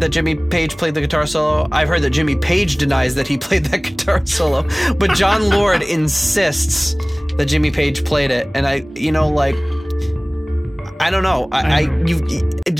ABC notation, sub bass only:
X:1
M:4/4
L:1/16
Q:"Swing 16ths" 1/4=95
K:Ddor
V:1 name="Sub bass" clef=bass
D,, z D,, z3 C,, z2 D,,4 z D,,2- | D,, z D,, z3 C,, z2 D,,4 z D,,2- | D,, z D,, z3 C,, z2 D,,4 D,, z D,,- | D,, z D,, z3 C,, z2 D,,4 z D,,2- |
D,, z D,, z3 C,, z2 D,,4 z D,,2 |]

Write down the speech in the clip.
that Jimmy Page played the guitar solo. I've heard that Jimmy Page denies that he played that guitar solo, but Jon Lord insists that Jimmy Page played it. And I, you know, like, I don't know. I, I I, you, you-